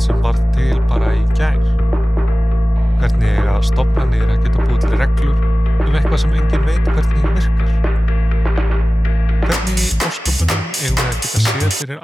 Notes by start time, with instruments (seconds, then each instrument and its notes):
Already playing: analog synth bass A1
0.09 snare, ride
0.34 ride
0.57 ride
0.72 snare
0.82 ride
0.96 snare
1.06 snare, ride
1.30 ride
1.54 ride
1.79 analog synth bass A1, ride
1.93 snare
2.03 ride
2.17 snare
2.27 ride
2.51 ride
2.76 open hi-hat
3.00 ride
3.14 ride
3.24 ride
3.38 snare
3.48 ride
3.72 ride
3.96 snare, ride
4.20 ride
4.45 ride
4.58 snare
4.69 ride
4.83 snare
4.93 snare, ride
5.17 ride
5.42 ride
5.66 ride
5.80 snare
5.90 ride
6.05 snare
6.13 ride
6.38 ride
6.53 snare
6.63 ride
6.76 ride
6.87 snare
7.01 ride
7.11 ride
7.24 snare
7.36 ride
7.59 ride
7.84 snare, ride
8.08 ride
8.31 ride
8.45 snare
8.56 snare, ride
8.70 snare
9.05 ride
9.29 ride
9.42 snare, ride
9.53 analog synth bass A1, kick, clap, closed hi-hat
9.67 closed hi-hat
9.77 open hi-hat
9.91 analog synth bass A1, closed hi-hat
10.01 kick, clap, closed hi-hat
10.25 analog synth bass C2, open hi-hat
10.39 analog synth bass E2, closed hi-hat
10.50 analog synth bass G2, kick, clap, closed hi-hat
10.74 open hi-hat
10.88 analog synth bass A1, closed hi-hat
10.98 kick, clap, closed hi-hat
11.12 closed hi-hat
11.22 open hi-hat
11.36 analog synth bass A2, closed hi-hat
11.46 kick, clap, closed hi-hat
11.60 analog synth bass G2, closed hi-hat
11.71 open hi-hat